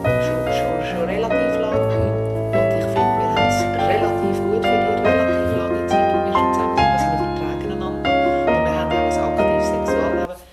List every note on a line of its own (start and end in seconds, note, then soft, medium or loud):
0.04 1.68 B1 soft
0.04 0.44 B4 medium
0.04 0.46 D#5 medium
0.26 0.59 D#4 soft
0.47 0.80 A4 soft
0.47 1.26 C#5 soft
0.47 1.29 F5 medium
0.68 1.01 D#4 soft
0.90 1.22 F#3 soft
1.10 1.42 D#4 soft
1.30 1.64 C#4 soft
1.30 1.69 B4 medium
1.30 1.72 D#5 medium
1.52 1.72 A4 soft
1.72 3.36 A1 soft
1.72 2.12 A4 medium
1.72 2.53 C#5 medium
1.94 2.26 E4 soft
2.14 2.47 A4 soft
2.35 2.68 E4 soft
2.53 2.88 G3 soft
2.53 2.94 C#5 medium
2.53 2.96 E5 medium
2.75 3.09 E4 soft
2.96 3.31 B3 soft
2.96 3.36 F#5 medium
2.96 3.39 A5 medium
3.17 3.39 A4 soft
3.36 5.01 G1 soft
3.36 3.77 D5 medium
3.36 3.80 F5 medium
3.59 3.93 F4 soft
3.79 4.14 A4 soft
3.79 4.59 D5 medium
3.79 4.63 G5 medium
4.02 4.35 F4 soft
4.23 4.56 G3 soft
4.44 4.77 F4 soft
4.64 4.99 B3 soft
4.64 5.04 D5 medium
4.64 5.06 F5 medium
4.86 5.07 A4 soft
5.05 6.73 F2 medium
5.05 5.87 C5 medium
5.05 5.90 D#5 medium
5.28 5.62 F4 soft
5.48 5.82 A4 soft
5.70 6.04 F4 soft
5.91 6.26 G3 soft
5.91 6.32 D#5 medium
5.91 6.34 G5 medium
6.14 6.48 F4 soft
6.35 6.70 C4 soft
6.35 6.75 A5 medium
6.35 6.78 C6 medium
6.57 6.78 A4 soft
6.78 8.45 C#2 soft
6.78 8.02 F5 medium
6.78 8.05 G#5 medium
7.00 7.34 D#4 soft
7.20 7.54 F4 soft
7.41 7.75 D#4 soft
7.64 7.97 G#3 soft
7.86 8.19 D#4 soft
8.05 8.40 C#4 soft
8.05 8.46 C#5 medium
8.05 8.48 F5 medium
8.25 8.48 F4 soft
8.47 10.25 D#2 soft
8.47 8.90 A#4 medium
8.47 8.93 D#5 medium
8.69 9.07 D#4 soft
8.91 9.31 F4 soft
8.91 9.37 C#5 soft
8.91 9.39 F5 medium
9.16 9.54 D#4 soft
9.38 9.79 G3 soft
9.38 9.85 A#4 medium
9.38 9.88 D#5 medium
9.63 10.04 D#4 soft
9.88 10.25 C#4 soft
9.88 10.25 G#4 soft
9.88 10.25 C5 medium
10.13 10.25 F4 soft